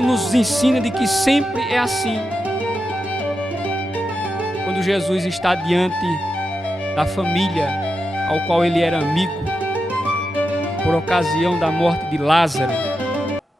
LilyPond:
<<
  \new Staff \with { instrumentName = "Bansuri" } { \time 6/8 \key g \dorian \tempo 4. = 134 g''8. f''16 e''8 d''8. e''16 f''8 | g''4. g''8 bes''8 a''8 | g''8. f''16 e''8 f''8 g''8 bes''8 | a''8 g''8 g''8 d''8 d''8 f''32 e''32 f''16 |
g''8 r8 bes''8 a''8 g''8 a''8 | g''4. d''8 d''32 e''32 d''16 f''16. a''32 | g''8 a''8 bes''8 a''8 bes''8 a''8 | g''8 f''8 e''8 d''4~ d''32 r16. |
g''8 bes''8 a''8 g''8 e''8 f''8 | g''4~ g''32 r16. f''8 f''8 g''8 | a''8 bes''8 r8 g''8 g''8 bes''8 | c'''8 d'''8 r8 d''8 d''8 f''8 |
g''8 r8 bes''8 bes''4 a''8 | g''2 r4 | g''8 e''8 d''8 c''8 d''8 d''8 | }
  \new Staff \with { instrumentName = "Fiddle" } { \time 6/8 \key g \dorian r2. | r2. | g''4 e''8 f''8 g''4 | a''8 g''8 g''8 d''8 d''8. f''16 |
g''8 r8 bes''8 a''4 a''8 | g''4. d''8 d''16 d''16 f''8 | g''8 a''8 bes''8 a''8 bes''8 a''8 | g''4 e''8 d''8~ d''32 f''8 r16. |
g''4 a''8 g''8 e''8 f''8 | g''8~ g''32 g''8 r16. f''4 g''8 | a''8 bes''8 r8 g''8 g''8 bes''8 | c'''8 d'''8 r8 d''8 d''8 f''8 |
g''8 r8 bes''8 bes''4 a''8 | g''2 r4 | g''8 e''4 c''4 d''8 | }
  \new Staff \with { instrumentName = "Oud" } { \time 6/8 \key g \dorian g'8. f'16 e'8 d'8. e'16 f'8 | g'4. g'8 bes'8 a'8 | g'8. f'16 e'8 f'8 g'8 bes'8 | a'8 g'8 g'8 d'4 f'16 f'16 |
g'8 r8 bes'8 a'8 g'8 a'8 | g'2 r4 | r2. | r2. |
r2. | r2. | a'4 r8 g'8 g'8 bes'8 | c''8 d''8 r8 d'8 d'8 f'8 |
g'8 r8 bes'8 bes'4 a'8 | g'2 r4 | g'8 e'8 d'8 c'8 d'8 d'8 | }
  \new Staff \with { instrumentName = "Viola da gamba" } { \clef bass \time 6/8 \key g \dorian g,2.~ | g,2. | g,2.~ | g,2.~ |
g,2.~ | g,2. | g,2.~ | g,2.~ |
g,2.~ | g,2. | g,2.~ | g,2.~ |
g,2.~ | g,2. | g,2. | }
>>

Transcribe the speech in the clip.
nos ensina de que sempre é assim. Quando Jesus está diante da família ao qual ele era amigo, por ocasião da morte de Lázaro,